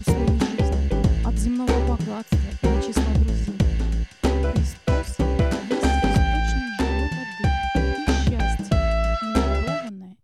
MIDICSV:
0, 0, Header, 1, 6, 480
1, 0, Start_track
1, 0, Tempo, 639659
1, 785, Time_signature, 4, 2, 24, 8
1, 7422, End_track
2, 0, Start_track
2, 0, Title_t, "Lead electric guitar"
2, 0, Program_c, 0, 29
2, 4380, Note_on_c, 0, 79, 90
2, 4607, Note_off_c, 0, 79, 0
2, 4616, Note_on_c, 0, 79, 112
2, 5069, Note_off_c, 0, 79, 0
2, 5100, Note_on_c, 0, 81, 114
2, 5584, Note_on_c, 0, 79, 106
2, 5595, Note_off_c, 0, 81, 0
2, 6056, Note_off_c, 0, 79, 0
2, 6065, Note_on_c, 0, 79, 108
2, 6129, Note_off_c, 0, 79, 0
2, 6303, Note_on_c, 0, 79, 85
2, 6367, Note_off_c, 0, 79, 0
2, 6543, Note_on_c, 0, 76, 96
2, 7253, Note_off_c, 0, 76, 0
2, 7262, Note_on_c, 0, 76, 95
2, 7327, Note_off_c, 0, 76, 0
2, 7422, End_track
3, 0, Start_track
3, 0, Title_t, "Hollow-body jazz guitar"
3, 0, Program_c, 1, 26
3, 54, Note_on_c, 1, 61, 83
3, 62, Note_on_c, 1, 67, 81
3, 68, Note_on_c, 1, 71, 85
3, 227, Note_off_c, 1, 61, 0
3, 231, Note_off_c, 1, 67, 0
3, 234, Note_off_c, 1, 71, 0
3, 438, Note_on_c, 1, 71, 86
3, 448, Note_on_c, 1, 67, 72
3, 454, Note_on_c, 1, 61, 81
3, 530, Note_off_c, 1, 71, 0
3, 536, Note_off_c, 1, 67, 0
3, 539, Note_off_c, 1, 61, 0
3, 679, Note_on_c, 1, 71, 64
3, 687, Note_on_c, 1, 67, 62
3, 694, Note_on_c, 1, 61, 55
3, 752, Note_off_c, 1, 71, 0
3, 756, Note_off_c, 1, 67, 0
3, 760, Note_off_c, 1, 61, 0
3, 1257, Note_on_c, 1, 61, 72
3, 1265, Note_on_c, 1, 67, 97
3, 1272, Note_on_c, 1, 71, 98
3, 1428, Note_off_c, 1, 61, 0
3, 1431, Note_off_c, 1, 67, 0
3, 1435, Note_off_c, 1, 71, 0
3, 1978, Note_on_c, 1, 61, 90
3, 1987, Note_on_c, 1, 67, 96
3, 1994, Note_on_c, 1, 71, 91
3, 2148, Note_off_c, 1, 61, 0
3, 2152, Note_off_c, 1, 67, 0
3, 2156, Note_off_c, 1, 71, 0
3, 3178, Note_on_c, 1, 61, 85
3, 3185, Note_on_c, 1, 67, 90
3, 3192, Note_on_c, 1, 71, 98
3, 3311, Note_off_c, 1, 61, 0
3, 3314, Note_off_c, 1, 67, 0
3, 3318, Note_off_c, 1, 71, 0
3, 3900, Note_on_c, 1, 61, 87
3, 3906, Note_on_c, 1, 67, 82
3, 3912, Note_on_c, 1, 71, 96
3, 4031, Note_off_c, 1, 61, 0
3, 4035, Note_off_c, 1, 67, 0
3, 4038, Note_off_c, 1, 71, 0
3, 4282, Note_on_c, 1, 71, 92
3, 4290, Note_on_c, 1, 67, 84
3, 4297, Note_on_c, 1, 61, 72
3, 4371, Note_off_c, 1, 71, 0
3, 4375, Note_off_c, 1, 67, 0
3, 4378, Note_off_c, 1, 61, 0
3, 4520, Note_on_c, 1, 71, 57
3, 4529, Note_on_c, 1, 67, 61
3, 4535, Note_on_c, 1, 61, 55
3, 4591, Note_off_c, 1, 71, 0
3, 4595, Note_off_c, 1, 67, 0
3, 4599, Note_off_c, 1, 61, 0
3, 5097, Note_on_c, 1, 61, 70
3, 5107, Note_on_c, 1, 67, 91
3, 5112, Note_on_c, 1, 71, 88
3, 5267, Note_off_c, 1, 61, 0
3, 5271, Note_off_c, 1, 67, 0
3, 5274, Note_off_c, 1, 71, 0
3, 5815, Note_on_c, 1, 61, 86
3, 5823, Note_on_c, 1, 67, 86
3, 5829, Note_on_c, 1, 71, 89
3, 5949, Note_off_c, 1, 61, 0
3, 5953, Note_off_c, 1, 67, 0
3, 5956, Note_off_c, 1, 71, 0
3, 7015, Note_on_c, 1, 61, 80
3, 7023, Note_on_c, 1, 67, 92
3, 7030, Note_on_c, 1, 71, 91
3, 7186, Note_off_c, 1, 61, 0
3, 7190, Note_off_c, 1, 67, 0
3, 7193, Note_off_c, 1, 71, 0
3, 7422, End_track
4, 0, Start_track
4, 0, Title_t, "Horn section"
4, 0, Program_c, 2, 61
4, 3328, Note_on_c, 2, 55, 88
4, 3328, Note_on_c, 2, 64, 90
4, 3328, Note_on_c, 2, 71, 91
4, 3389, Note_off_c, 2, 55, 0
4, 3389, Note_off_c, 2, 64, 0
4, 3389, Note_off_c, 2, 71, 0
4, 3660, Note_on_c, 2, 55, 101
4, 3661, Note_on_c, 2, 71, 106
4, 3662, Note_on_c, 2, 64, 95
4, 3753, Note_off_c, 2, 55, 0
4, 3753, Note_off_c, 2, 64, 0
4, 3753, Note_off_c, 2, 71, 0
4, 4047, Note_on_c, 2, 55, 104
4, 4047, Note_on_c, 2, 64, 102
4, 4048, Note_on_c, 2, 71, 103
4, 4200, Note_off_c, 2, 55, 0
4, 4200, Note_off_c, 2, 64, 0
4, 4200, Note_off_c, 2, 71, 0
4, 7422, End_track
5, 0, Start_track
5, 0, Title_t, "Analog synth bass"
5, 0, Program_c, 3, 38
5, 65, Note_on_c, 3, 36, 95
5, 186, Note_off_c, 3, 36, 0
5, 540, Note_on_c, 3, 37, 98
5, 663, Note_off_c, 3, 37, 0
5, 685, Note_on_c, 3, 32, 85
5, 767, Note_off_c, 3, 32, 0
5, 781, Note_on_c, 3, 33, 113
5, 1105, Note_off_c, 3, 33, 0
5, 1263, Note_on_c, 3, 37, 109
5, 1465, Note_off_c, 3, 37, 0
5, 1885, Note_on_c, 3, 36, 53
5, 1924, Note_off_c, 3, 36, 0
5, 1981, Note_on_c, 3, 36, 91
5, 2103, Note_off_c, 3, 36, 0
5, 2223, Note_on_c, 3, 37, 94
5, 2425, Note_off_c, 3, 37, 0
5, 2462, Note_on_c, 3, 33, 88
5, 2583, Note_off_c, 3, 33, 0
5, 2701, Note_on_c, 3, 33, 114
5, 3024, Note_off_c, 3, 33, 0
5, 3180, Note_on_c, 3, 37, 97
5, 3383, Note_off_c, 3, 37, 0
5, 3808, Note_on_c, 3, 36, 47
5, 3846, Note_off_c, 3, 36, 0
5, 3906, Note_on_c, 3, 36, 96
5, 4025, Note_off_c, 3, 36, 0
5, 4381, Note_on_c, 3, 37, 104
5, 4502, Note_off_c, 3, 37, 0
5, 4528, Note_on_c, 3, 32, 78
5, 4608, Note_off_c, 3, 32, 0
5, 4622, Note_on_c, 3, 33, 119
5, 4944, Note_off_c, 3, 33, 0
5, 5104, Note_on_c, 3, 37, 103
5, 5304, Note_off_c, 3, 37, 0
5, 5726, Note_on_c, 3, 36, 50
5, 5764, Note_off_c, 3, 36, 0
5, 5820, Note_on_c, 3, 36, 90
5, 5942, Note_off_c, 3, 36, 0
5, 6058, Note_on_c, 3, 37, 90
5, 6261, Note_off_c, 3, 37, 0
5, 6300, Note_on_c, 3, 33, 87
5, 6422, Note_off_c, 3, 33, 0
5, 6541, Note_on_c, 3, 33, 104
5, 6864, Note_off_c, 3, 33, 0
5, 7018, Note_on_c, 3, 37, 100
5, 7222, Note_off_c, 3, 37, 0
5, 7422, End_track
6, 0, Start_track
6, 0, Title_t, "Drums"
6, 57, Note_on_c, 9, 62, 64
6, 57, Note_on_c, 9, 64, 94
6, 63, Note_on_c, 9, 36, 98
6, 63, Note_on_c, 9, 53, 68
6, 132, Note_off_c, 9, 62, 0
6, 132, Note_off_c, 9, 64, 0
6, 138, Note_off_c, 9, 36, 0
6, 138, Note_off_c, 9, 53, 0
6, 206, Note_on_c, 9, 53, 53
6, 207, Note_on_c, 9, 36, 111
6, 281, Note_off_c, 9, 53, 0
6, 282, Note_off_c, 9, 36, 0
6, 303, Note_on_c, 9, 63, 91
6, 304, Note_on_c, 9, 53, 85
6, 305, Note_on_c, 9, 39, 99
6, 310, Note_on_c, 9, 38, 112
6, 378, Note_off_c, 9, 63, 0
6, 379, Note_off_c, 9, 53, 0
6, 380, Note_off_c, 9, 39, 0
6, 385, Note_off_c, 9, 38, 0
6, 445, Note_on_c, 9, 53, 45
6, 446, Note_on_c, 9, 36, 104
6, 520, Note_off_c, 9, 53, 0
6, 521, Note_off_c, 9, 36, 0
6, 543, Note_on_c, 9, 53, 63
6, 618, Note_off_c, 9, 53, 0
6, 686, Note_on_c, 9, 53, 47
6, 691, Note_on_c, 9, 63, 83
6, 761, Note_off_c, 9, 53, 0
6, 766, Note_off_c, 9, 63, 0
6, 780, Note_on_c, 9, 53, 83
6, 782, Note_on_c, 9, 36, 127
6, 855, Note_off_c, 9, 53, 0
6, 857, Note_off_c, 9, 36, 0
6, 927, Note_on_c, 9, 53, 43
6, 1002, Note_off_c, 9, 53, 0
6, 1024, Note_on_c, 9, 53, 52
6, 1026, Note_on_c, 9, 62, 40
6, 1099, Note_off_c, 9, 53, 0
6, 1101, Note_off_c, 9, 62, 0
6, 1167, Note_on_c, 9, 53, 43
6, 1242, Note_off_c, 9, 53, 0
6, 1263, Note_on_c, 9, 39, 112
6, 1264, Note_on_c, 9, 53, 75
6, 1266, Note_on_c, 9, 63, 75
6, 1270, Note_on_c, 9, 38, 115
6, 1338, Note_off_c, 9, 39, 0
6, 1339, Note_off_c, 9, 53, 0
6, 1341, Note_off_c, 9, 63, 0
6, 1345, Note_off_c, 9, 38, 0
6, 1404, Note_on_c, 9, 53, 44
6, 1479, Note_off_c, 9, 53, 0
6, 1496, Note_on_c, 9, 64, 76
6, 1503, Note_on_c, 9, 53, 69
6, 1571, Note_off_c, 9, 64, 0
6, 1578, Note_off_c, 9, 53, 0
6, 1649, Note_on_c, 9, 53, 39
6, 1724, Note_off_c, 9, 53, 0
6, 1743, Note_on_c, 9, 62, 66
6, 1744, Note_on_c, 9, 36, 98
6, 1746, Note_on_c, 9, 53, 72
6, 1818, Note_off_c, 9, 62, 0
6, 1819, Note_off_c, 9, 36, 0
6, 1821, Note_off_c, 9, 53, 0
6, 1886, Note_on_c, 9, 53, 49
6, 1961, Note_off_c, 9, 53, 0
6, 1977, Note_on_c, 9, 62, 58
6, 1977, Note_on_c, 9, 64, 79
6, 1982, Note_on_c, 9, 53, 74
6, 2052, Note_off_c, 9, 62, 0
6, 2052, Note_off_c, 9, 64, 0
6, 2058, Note_off_c, 9, 53, 0
6, 2126, Note_on_c, 9, 53, 53
6, 2201, Note_off_c, 9, 53, 0
6, 2222, Note_on_c, 9, 53, 86
6, 2223, Note_on_c, 9, 63, 81
6, 2224, Note_on_c, 9, 39, 100
6, 2229, Note_on_c, 9, 38, 127
6, 2297, Note_off_c, 9, 53, 0
6, 2298, Note_off_c, 9, 63, 0
6, 2299, Note_off_c, 9, 39, 0
6, 2304, Note_off_c, 9, 38, 0
6, 2364, Note_on_c, 9, 53, 47
6, 2365, Note_on_c, 9, 36, 94
6, 2439, Note_off_c, 9, 53, 0
6, 2440, Note_off_c, 9, 36, 0
6, 2462, Note_on_c, 9, 53, 62
6, 2537, Note_off_c, 9, 53, 0
6, 2604, Note_on_c, 9, 53, 42
6, 2610, Note_on_c, 9, 63, 83
6, 2679, Note_off_c, 9, 53, 0
6, 2685, Note_off_c, 9, 63, 0
6, 2700, Note_on_c, 9, 53, 86
6, 2702, Note_on_c, 9, 36, 127
6, 2775, Note_off_c, 9, 53, 0
6, 2777, Note_off_c, 9, 36, 0
6, 2847, Note_on_c, 9, 53, 46
6, 2852, Note_on_c, 9, 38, 40
6, 2923, Note_off_c, 9, 53, 0
6, 2927, Note_off_c, 9, 38, 0
6, 2944, Note_on_c, 9, 53, 54
6, 2944, Note_on_c, 9, 62, 43
6, 3019, Note_off_c, 9, 53, 0
6, 3019, Note_off_c, 9, 62, 0
6, 3086, Note_on_c, 9, 53, 38
6, 3161, Note_off_c, 9, 53, 0
6, 3180, Note_on_c, 9, 53, 74
6, 3184, Note_on_c, 9, 63, 71
6, 3185, Note_on_c, 9, 39, 103
6, 3187, Note_on_c, 9, 38, 112
6, 3255, Note_off_c, 9, 53, 0
6, 3259, Note_off_c, 9, 63, 0
6, 3260, Note_off_c, 9, 39, 0
6, 3262, Note_off_c, 9, 38, 0
6, 3324, Note_on_c, 9, 53, 47
6, 3399, Note_off_c, 9, 53, 0
6, 3418, Note_on_c, 9, 64, 73
6, 3422, Note_on_c, 9, 36, 97
6, 3422, Note_on_c, 9, 53, 67
6, 3493, Note_off_c, 9, 64, 0
6, 3497, Note_off_c, 9, 36, 0
6, 3497, Note_off_c, 9, 53, 0
6, 3566, Note_on_c, 9, 53, 35
6, 3641, Note_off_c, 9, 53, 0
6, 3662, Note_on_c, 9, 36, 94
6, 3662, Note_on_c, 9, 53, 68
6, 3664, Note_on_c, 9, 62, 59
6, 3737, Note_off_c, 9, 36, 0
6, 3737, Note_off_c, 9, 53, 0
6, 3739, Note_off_c, 9, 62, 0
6, 3804, Note_on_c, 9, 53, 47
6, 3879, Note_off_c, 9, 53, 0
6, 3897, Note_on_c, 9, 62, 58
6, 3897, Note_on_c, 9, 64, 82
6, 3900, Note_on_c, 9, 53, 67
6, 3972, Note_off_c, 9, 62, 0
6, 3972, Note_off_c, 9, 64, 0
6, 3975, Note_off_c, 9, 53, 0
6, 4044, Note_on_c, 9, 53, 49
6, 4045, Note_on_c, 9, 36, 107
6, 4119, Note_off_c, 9, 53, 0
6, 4120, Note_off_c, 9, 36, 0
6, 4139, Note_on_c, 9, 53, 83
6, 4140, Note_on_c, 9, 63, 91
6, 4144, Note_on_c, 9, 39, 106
6, 4145, Note_on_c, 9, 38, 62
6, 4214, Note_off_c, 9, 53, 0
6, 4215, Note_off_c, 9, 63, 0
6, 4219, Note_off_c, 9, 39, 0
6, 4220, Note_off_c, 9, 38, 0
6, 4284, Note_on_c, 9, 53, 48
6, 4291, Note_on_c, 9, 38, 77
6, 4359, Note_off_c, 9, 53, 0
6, 4366, Note_off_c, 9, 38, 0
6, 4381, Note_on_c, 9, 46, 83
6, 4381, Note_on_c, 9, 53, 65
6, 4387, Note_on_c, 9, 38, 109
6, 4456, Note_off_c, 9, 46, 0
6, 4456, Note_off_c, 9, 53, 0
6, 4462, Note_off_c, 9, 38, 0
6, 4524, Note_on_c, 9, 53, 41
6, 4529, Note_on_c, 9, 63, 89
6, 4532, Note_on_c, 9, 38, 96
6, 4599, Note_off_c, 9, 53, 0
6, 4605, Note_off_c, 9, 63, 0
6, 4607, Note_off_c, 9, 38, 0
6, 4621, Note_on_c, 9, 36, 127
6, 4621, Note_on_c, 9, 53, 79
6, 4696, Note_off_c, 9, 36, 0
6, 4696, Note_off_c, 9, 53, 0
6, 4765, Note_on_c, 9, 53, 43
6, 4840, Note_off_c, 9, 53, 0
6, 4861, Note_on_c, 9, 53, 57
6, 4864, Note_on_c, 9, 62, 41
6, 4936, Note_off_c, 9, 53, 0
6, 4939, Note_off_c, 9, 62, 0
6, 5006, Note_on_c, 9, 53, 38
6, 5081, Note_off_c, 9, 53, 0
6, 5099, Note_on_c, 9, 39, 115
6, 5102, Note_on_c, 9, 53, 73
6, 5104, Note_on_c, 9, 63, 69
6, 5108, Note_on_c, 9, 38, 116
6, 5174, Note_off_c, 9, 39, 0
6, 5177, Note_off_c, 9, 53, 0
6, 5179, Note_off_c, 9, 63, 0
6, 5183, Note_off_c, 9, 38, 0
6, 5245, Note_on_c, 9, 53, 46
6, 5320, Note_off_c, 9, 53, 0
6, 5338, Note_on_c, 9, 64, 71
6, 5342, Note_on_c, 9, 53, 61
6, 5413, Note_off_c, 9, 64, 0
6, 5417, Note_off_c, 9, 53, 0
6, 5489, Note_on_c, 9, 53, 39
6, 5564, Note_off_c, 9, 53, 0
6, 5582, Note_on_c, 9, 36, 101
6, 5584, Note_on_c, 9, 62, 70
6, 5585, Note_on_c, 9, 53, 74
6, 5657, Note_off_c, 9, 36, 0
6, 5659, Note_off_c, 9, 62, 0
6, 5660, Note_off_c, 9, 53, 0
6, 5727, Note_on_c, 9, 53, 49
6, 5802, Note_off_c, 9, 53, 0
6, 5819, Note_on_c, 9, 62, 62
6, 5819, Note_on_c, 9, 64, 86
6, 5824, Note_on_c, 9, 53, 67
6, 5894, Note_off_c, 9, 62, 0
6, 5894, Note_off_c, 9, 64, 0
6, 5899, Note_off_c, 9, 53, 0
6, 5966, Note_on_c, 9, 53, 50
6, 6041, Note_off_c, 9, 53, 0
6, 6061, Note_on_c, 9, 39, 102
6, 6061, Note_on_c, 9, 63, 87
6, 6063, Note_on_c, 9, 53, 84
6, 6070, Note_on_c, 9, 38, 116
6, 6136, Note_off_c, 9, 39, 0
6, 6136, Note_off_c, 9, 63, 0
6, 6138, Note_off_c, 9, 53, 0
6, 6145, Note_off_c, 9, 38, 0
6, 6205, Note_on_c, 9, 36, 101
6, 6207, Note_on_c, 9, 53, 44
6, 6280, Note_off_c, 9, 36, 0
6, 6282, Note_off_c, 9, 53, 0
6, 6305, Note_on_c, 9, 53, 60
6, 6380, Note_off_c, 9, 53, 0
6, 6446, Note_on_c, 9, 53, 43
6, 6448, Note_on_c, 9, 63, 84
6, 6521, Note_off_c, 9, 53, 0
6, 6523, Note_off_c, 9, 63, 0
6, 6541, Note_on_c, 9, 36, 119
6, 6541, Note_on_c, 9, 53, 86
6, 6616, Note_off_c, 9, 53, 0
6, 6617, Note_off_c, 9, 36, 0
6, 6688, Note_on_c, 9, 53, 44
6, 6763, Note_off_c, 9, 53, 0
6, 6783, Note_on_c, 9, 53, 59
6, 6785, Note_on_c, 9, 62, 38
6, 6858, Note_off_c, 9, 53, 0
6, 6860, Note_off_c, 9, 62, 0
6, 6929, Note_on_c, 9, 53, 37
6, 7004, Note_off_c, 9, 53, 0
6, 7023, Note_on_c, 9, 39, 107
6, 7023, Note_on_c, 9, 53, 78
6, 7024, Note_on_c, 9, 63, 74
6, 7030, Note_on_c, 9, 38, 120
6, 7098, Note_off_c, 9, 39, 0
6, 7098, Note_off_c, 9, 53, 0
6, 7099, Note_off_c, 9, 63, 0
6, 7105, Note_off_c, 9, 38, 0
6, 7164, Note_on_c, 9, 53, 46
6, 7239, Note_off_c, 9, 53, 0
6, 7257, Note_on_c, 9, 64, 76
6, 7260, Note_on_c, 9, 53, 68
6, 7333, Note_off_c, 9, 64, 0
6, 7335, Note_off_c, 9, 53, 0
6, 7422, End_track
0, 0, End_of_file